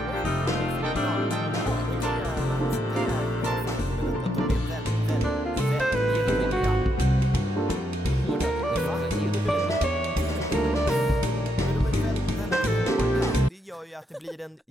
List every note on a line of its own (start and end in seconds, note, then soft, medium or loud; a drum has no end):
0.00 0.20 A#1 medium
0.00 0.13 D#3 soft
0.00 0.13 A3 medium
0.00 0.13 D4 medium
0.00 0.24 F4 medium
0.00 0.14 G4 medium
0.00 0.24 A4 medium
0.00 0.24 D5 medium
0.00 0.24 G5 medium
0.12 0.24 F3 medium
0.12 0.24 A#3 medium
0.12 0.24 D4 medium
0.12 0.24 G4 medium
0.24 0.91 F1 medium
0.24 0.48 F3 soft
0.24 0.46 G3 medium
0.24 0.45 A3 medium
0.24 0.49 A3 soft
0.24 0.46 C4 medium
0.24 0.46 D#4 medium
0.24 0.49 D#4 soft
0.24 0.49 G4 soft
0.24 kick soft
0.24 open hi-hat soft
0.47 0.82 A3 medium
0.47 0.82 C4 medium
0.47 0.82 D#4 medium
0.47 0.82 F4 medium
0.47 snare medium
0.47 ride medium
0.59 0.84 F3 soft
0.59 0.84 A3 medium
0.59 0.84 D#4 medium
0.59 0.84 G4 medium
0.82 0.94 D#3 medium
0.82 0.93 G3 medium
0.82 0.94 A#3 medium
0.82 0.93 D4 medium
0.82 0.91 F4 medium
0.82 0.91 A4 medium
0.82 0.91 D#5 medium
0.82 0.91 G5 medium
0.95 1.62 A1 medium
0.95 1.19 F3 soft
0.95 1.28 G3 medium
0.95 1.28 A3 medium
0.95 1.19 A3 soft
0.95 1.28 C4 medium
0.95 1.28 D4 loud
0.95 1.20 D#4 soft
0.95 1.20 G4 medium
0.95 kick soft
0.95 open hi-hat soft
1.17 1.29 G3 medium
1.17 1.29 C4 medium
1.17 1.29 D#4 medium
1.17 1.29 F4 medium
1.17 1.30 A4 medium
1.30 1.54 F3 medium
1.30 1.55 A3 medium
1.30 1.55 D#4 medium
1.30 1.46 F4 medium
1.30 1.55 G4 medium
1.30 1.46 A4 medium
1.30 1.46 D#5 medium
1.30 1.46 G5 medium
1.30 closed hi-hat medium
1.53 1.65 A3 medium
1.53 1.65 C4 medium
1.53 1.65 D#4 medium
1.53 1.65 F4 medium
1.53 snare medium
1.53 open hi-hat soft
1.66 2.20 A#1 medium
1.66 1.88 D3 medium
1.66 1.88 F3 medium
1.66 1.88 A3 medium
1.66 1.90 A#3 soft
1.66 1.88 C4 medium
1.66 1.91 D4 soft
1.66 1.91 A4 soft
1.66 1.91 C5 soft
1.66 kick soft
1.66 open hi-hat soft
1.89 2.00 D3 medium
1.89 2.01 F3 medium
1.89 2.01 A3 medium
1.89 2.01 C4 medium
2.02 2.35 C3 medium
2.02 2.35 D3 medium
2.02 2.35 F3 medium
2.02 2.35 A#3 medium
2.02 2.26 A#3 medium
2.02 2.17 D4 medium
2.02 2.26 D4 medium
2.02 2.26 A4 medium
2.02 2.18 A#4 medium
2.02 2.17 C5 medium
2.02 2.27 C5 medium
2.02 2.17 A5 medium
2.02 closed hi-hat medium
2.24 2.36 B1 medium
2.24 open hi-hat soft
2.36 2.70 F1 medium
2.36 4.14 C3 medium
2.36 4.15 D3 medium
2.36 4.15 F3 medium
2.36 4.15 A3 medium
2.36 2.61 A#3 soft
2.36 2.61 D4 soft
2.36 2.62 A4 soft
2.36 2.62 C5 medium
2.36 kick soft
2.36 open hi-hat soft
2.59 2.71 A#3 medium
2.59 2.71 C4 medium
2.59 2.71 D4 medium
2.59 2.72 F4 medium
2.59 2.72 A4 medium
2.72 3.05 A1 medium
2.72 2.97 A#3 medium
2.72 2.97 D4 medium
2.72 2.98 A4 medium
2.72 2.98 C5 medium
2.72 closed hi-hat medium
2.95 3.07 A#3 medium
2.95 3.07 C4 soft
2.95 3.04 D4 medium
2.95 3.07 D4 medium
2.95 3.07 F4 medium
2.95 3.07 G4 medium
2.95 3.04 A#4 medium
2.95 3.04 C5 medium
2.95 3.04 F5 medium
2.95 open hi-hat soft
3.08 3.76 A#1 medium
3.08 3.32 A#3 soft
3.08 3.32 D4 soft
3.08 3.33 A4 soft
3.08 3.33 C5 medium
3.08 kick soft
3.08 open hi-hat soft
3.43 3.67 A#3 medium
3.43 3.68 D4 medium
3.43 3.59 D4 medium
3.43 3.68 A4 medium
3.43 3.59 A#4 medium
3.43 3.59 C5 medium
3.43 3.68 C5 medium
3.43 3.59 A5 medium
3.43 closed hi-hat soft
3.67 snare soft
3.67 open hi-hat soft
3.78 4.12 F1 medium
3.78 4.03 A#3 medium
3.78 4.03 D4 soft
3.78 4.04 A4 soft
3.78 4.04 C5 medium
3.78 kick soft
3.78 open hi-hat soft
4.01 4.13 A#3 medium
4.01 4.13 C4 medium
4.01 4.13 D4 medium
4.01 4.13 F4 medium
4.01 4.14 A4 medium
4.14 4.47 B1 medium
4.14 4.38 A#3 medium
4.14 4.39 D4 medium
4.14 4.39 A4 medium
4.14 4.39 C5 medium
4.26 high tom medium
4.37 4.49 A#3 medium
4.37 4.49 C4 medium
4.37 4.46 D4 medium
4.37 4.49 D4 medium
4.37 4.49 F4 soft
4.37 4.49 A4 medium
4.37 4.46 A#4 medium
4.37 4.46 C5 medium
4.37 4.46 D5 medium
4.37 high tom medium
4.50 4.84 A#1 medium
4.50 4.74 A#3 soft
4.50 4.75 D4 soft
4.50 4.75 A4 medium
4.50 4.75 C5 medium
4.50 kick medium
4.50 crash medium
4.85 5.20 A1 medium
4.85 5.10 A#3 medium
4.85 5.10 D4 medium
4.85 5.10 A4 medium
4.85 5.10 C5 medium
4.85 kick soft
4.85 hi-hat pedal soft
4.85 ride medium
5.08 5.54 A#3 medium
5.08 5.54 C4 medium
5.08 5.54 D4 soft
5.08 5.54 F4 medium
5.08 5.55 A4 medium
5.08 ride soft
5.21 5.55 D2 medium
5.21 5.45 A#3 soft
5.21 5.46 D4 soft
5.21 5.44 D4 medium
5.21 5.46 A4 medium
5.21 5.47 C5 medium
5.21 kick soft
5.21 ride medium
5.45 5.61 F4 medium
5.56 5.78 C2 medium
5.56 5.81 A#3 medium
5.56 5.81 D4 medium
5.56 5.81 A4 medium
5.56 5.80 A4 medium
5.56 5.81 C5 medium
5.56 kick soft
5.56 hi-hat pedal medium
5.56 ride medium
5.79 5.97 C5 loud
5.79 muted upright bass stroke soft
5.79 ride soft
5.91 6.26 A1 medium
5.91 6.16 A2 soft
5.91 6.16 G3 soft
5.91 6.16 C4 soft
5.91 6.17 D#4 soft
5.91 6.52 B4 medium
5.91 kick soft
5.91 ride medium
6.15 ride soft
6.28 6.62 G1 loud
6.28 6.52 A2 medium
6.28 6.52 G3 medium
6.28 6.48 B3 medium
6.28 6.48 C4 medium
6.28 6.52 C4 medium
6.28 6.48 D#4 medium
6.28 6.52 D#4 medium
6.28 6.49 G4 medium
6.28 6.49 A4 medium
6.28 kick soft
6.28 hi-hat pedal soft
6.28 ride medium
6.51 6.96 F#4 medium
6.51 ride soft
6.62 6.84 G#1 medium
6.62 6.87 G#2 soft
6.62 6.87 F#3 soft
6.62 6.87 C4 medium
6.62 6.88 F4 medium
6.62 kick soft
6.62 ride medium
6.86 kick medium
6.97 7.33 C2 medium
6.97 7.22 G#2 medium
6.97 7.22 F#3 medium
6.97 7.22 C4 medium
6.97 7.23 F4 medium
6.97 kick soft
6.97 hi-hat pedal medium
6.97 ride medium
7.22 ride soft
7.33 7.68 G2 medium
7.33 7.57 G3 soft
7.33 7.58 A#3 medium
7.33 7.58 F4 medium
7.33 7.59 A4 medium
7.33 kick soft
7.33 ride medium
7.56 7.68 G3 medium
7.56 7.68 A#3 medium
7.56 7.68 D4 medium
7.56 7.68 F4 medium
7.56 7.68 A4 medium
7.69 8.04 F2 loud
7.69 7.93 G3 medium
7.69 7.93 A#3 medium
7.69 7.93 F4 medium
7.69 7.94 A4 medium
7.69 kick soft
7.69 hi-hat pedal soft
7.69 ride medium
7.93 ride soft
8.05 8.26 C2 medium
8.05 8.29 G3 medium
8.05 8.29 A#3 medium
8.05 8.30 F4 medium
8.05 8.30 A4 medium
8.05 kick soft
8.05 ride medium
8.27 8.39 G3 medium
8.27 8.39 A#3 medium
8.27 8.39 D4 medium
8.27 8.39 F4 medium
8.27 8.39 A4 medium
8.27 muted upright bass stroke soft
8.40 8.74 D2 medium
8.40 8.64 G3 medium
8.40 8.65 A#3 medium
8.40 8.65 F4 medium
8.40 8.65 A4 medium
8.40 8.65 A#4 medium
8.40 kick soft
8.40 hi-hat pedal medium
8.40 ride medium
8.63 8.79 D5 loud
8.75 9.10 E2 medium
8.75 8.99 E3 soft
8.75 9.00 D4 soft
8.75 9.01 G#4 soft
8.75 9.12 B4 medium
8.75 9.01 C#5 soft
8.75 kick soft
8.75 ride medium
9.10 9.45 G#2 medium
9.10 9.35 E3 medium
9.10 9.36 D4 medium
9.10 9.36 G#4 medium
9.10 9.36 C#5 medium
9.10 kick soft
9.10 hi-hat pedal soft
9.10 ride medium
9.33 ride medium
9.46 9.80 F#2 medium
9.46 9.70 E3 soft
9.46 9.71 D4 soft
9.46 9.71 G#4 soft
9.46 9.72 C#5 medium
9.46 9.71 D5 medium
9.46 kick soft
9.57 snare soft
9.69 9.85 E5 medium
9.69 snare soft
9.81 10.15 E2 medium
9.81 10.06 E3 medium
9.81 10.06 D4 medium
9.81 10.06 G#4 medium
9.81 10.18 C#5 medium
9.81 10.07 C#5 medium
9.81 kick soft
9.81 hi-hat pedal medium
9.81 ride medium
10.04 ride soft
10.16 10.51 D#2 medium
10.16 10.40 D#3 soft
10.16 10.41 A3 soft
10.16 10.41 D4 soft
10.16 10.41 G4 soft
10.16 kick soft
10.16 ride medium
10.28 snare soft
10.40 snare soft
10.51 10.86 D2 loud
10.51 10.76 D#3 medium
10.51 10.72 G3 medium
10.51 10.76 A3 medium
10.51 10.72 A#3 medium
10.51 10.72 D4 medium
10.51 10.76 D4 medium
10.51 10.73 F4 medium
10.51 10.76 G4 medium
10.51 10.73 A4 medium
10.51 10.76 A#4 medium
10.51 kick soft
10.51 hi-hat pedal soft
10.51 ride medium
10.74 10.91 D5 loud
10.74 snare soft
10.86 11.21 C2 medium
10.86 11.11 D#3 soft
10.86 11.11 A3 soft
10.86 11.11 D4 medium
10.86 11.12 G4 medium
10.86 11.24 A#4 medium
10.86 kick soft
10.86 snare soft
10.86 ride medium
11.10 kick medium
11.22 11.57 A#1 medium
11.22 11.46 D#3 medium
11.22 11.47 A3 medium
11.22 11.47 D4 medium
11.22 11.47 G4 medium
11.22 kick soft
11.22 hi-hat pedal medium
11.22 ride medium
11.46 ride soft
11.58 11.92 F1 medium
11.58 11.82 F3 soft
11.58 11.82 A3 medium
11.58 11.82 D#4 medium
11.58 11.83 G4 medium
11.58 kick soft
11.58 snare soft
11.58 ride medium
11.81 kick medium
11.92 12.27 G1 loud
11.92 12.17 F3 medium
11.92 12.17 A3 medium
11.92 12.17 D#4 medium
11.92 12.17 G4 medium
11.92 kick soft
11.92 hi-hat pedal medium
11.92 ride medium
12.16 ride medium
12.27 12.49 A1 medium
12.27 12.52 F3 medium
12.27 12.52 A3 medium
12.27 12.53 D#4 medium
12.27 12.53 G4 medium
12.27 kick soft
12.27 ride medium
12.51 12.69 C5 medium
12.51 muted upright bass stroke soft
12.51 snare medium
12.63 12.85 A1 medium
12.63 12.87 F3 medium
12.63 12.88 A3 medium
12.63 12.88 D#4 medium
12.63 12.88 G4 medium
12.63 kick soft
12.63 hi-hat pedal medium
12.63 ride medium
12.68 12.90 A4 medium
12.86 13.32 A#3 medium
12.86 13.32 C4 medium
12.86 13.32 D4 medium
12.86 13.32 F4 medium
12.86 13.23 G4 medium
12.86 13.32 A4 medium
12.86 muted upright bass stroke soft
12.86 snare medium
12.86 ride soft
12.99 13.33 A#1 medium
12.99 13.23 A#3 soft
12.99 13.23 D4 soft
12.99 13.24 A4 soft
12.99 13.24 C5 medium
12.99 kick soft
12.99 ride medium
13.22 snare soft
13.22 ride soft
13.34 13.49 C2 loud
13.34 13.49 A#3 medium
13.34 13.49 D4 medium
13.34 13.49 A4 medium
13.34 13.49 C5 medium
13.34 kick soft
13.34 hi-hat pedal medium
13.34 ride medium